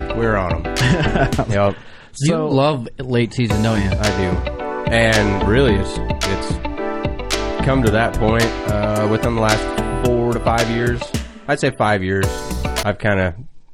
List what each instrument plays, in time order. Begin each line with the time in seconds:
Already playing: fm bass G1, grand piano B3 D4 E4 G4
0.10 clean electric guitar D4
0.23 muted clean electric guitar stroke
0.51 fm bass G1, clean electric guitar D4, kick
0.65 grand piano B3 D4 E4 G4, clean electric guitar B3
0.78 clap
1.05 fm bass E1, clean electric guitar A3, grand piano B3 D4 E4 G4
1.32 kick, snare
3.50 clean electric guitar B3, grand piano B3 D4 F#4 A4, analog synth pad F#4 B4 D5 A5, kick, crash
3.78 fm bass B1, muted clean electric guitar stroke
3.92 clean electric guitar D4, kick
4.05 grand piano B3 D4 F#4 A4, clean electric guitar E4, clap
4.19 muted clean electric guitar stroke
4.32 fm bass B1, kick
4.47 clean electric guitar D4
4.59 grand piano B3 D4 F#4 A4, muted clean electric guitar stroke
4.87 fm bass A1, clean electric guitar D4, kick
5.01 clean electric guitar B3
5.14 grand piano B3 D4 F#4 A4, clap
5.41 fm bass B1, clean electric guitar A3
5.56 fm bass B1
5.68 grand piano A3 D4 E4 G4, clean electric guitar A3, analog synth pad G4 D5 E5, kick
5.96 fm bass A1, muted clean electric guitar stroke
6.10 clean electric guitar D4, kick
6.23 grand piano A3 D4 E4 A4, clean electric guitar E4, clap
6.38 muted clean electric guitar stroke
6.50 fm bass A1, kick
6.65 clean electric guitar D4
6.78 grand piano A3 D4 E4 G4, muted clean electric guitar stroke
7.05 fm bass G1, clean electric guitar D4, kick
7.20 clean electric guitar B3
7.32 grand piano A3 D4 E4 G4, clap
7.59 fm bass A1, clean electric guitar A3
7.74 fm bass A1
7.87 clean electric guitar G3, grand piano B3 D4 E4 G4, analog synth pad D5 B5, kick, closed hi-hat
8.14 fm bass G1, muted clean electric guitar stroke, closed hi-hat
8.29 clean electric guitar B3, kick
8.41 grand piano B3 D4 E4 G4, clean electric guitar E4, clap, closed hi-hat
8.56 muted clean electric guitar stroke
8.68 fm bass G1, kick, closed hi-hat
8.83 clean electric guitar D4
8.96 grand piano B3 D4 E4 G4, muted clean electric guitar stroke, closed hi-hat
9.23 fm bass E1, clean electric guitar D4, kick, closed hi-hat
9.38 clean electric guitar B3
9.50 grand piano B3 D4 E4 G4, clap, closed hi-hat
9.78 fm bass E1, clean electric guitar A3, grand piano B3 D4 E4 G4, analog synth pad E5, closed hi-hat
9.92 fm bass E1
10.05 clean electric guitar E4, kick, closed hi-hat
10.32 fm bass E1, muted clean electric guitar stroke, closed hi-hat
10.47 clean electric guitar D4, kick
10.59 grand piano B3 D4 E4 G4, clean electric guitar E4, clap, closed hi-hat
10.74 muted clean electric guitar stroke
10.87 fm bass E1, kick, closed hi-hat
11.01 clean electric guitar D4
11.14 kick, snare
12.23 grand piano B3 D4 F#4 A4, clean electric guitar B3, analog synth pad A4 D5 F#5 B5, kick, closed hi-hat, crash, tambourine, impact
12.38 tambourine
12.51 fm bass B1, muted clean electric guitar stroke, closed hi-hat, tambourine
12.65 grand piano B3 D4 F#4 A4, clean electric guitar D4, kick, tambourine
12.78 clean electric guitar E4, clap, closed hi-hat, tambourine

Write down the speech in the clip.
We were on them. yep. You love late season, don't you? I do. And really, it's it's come to that point uh, within the last four to five years. I'd say five years. I've kind of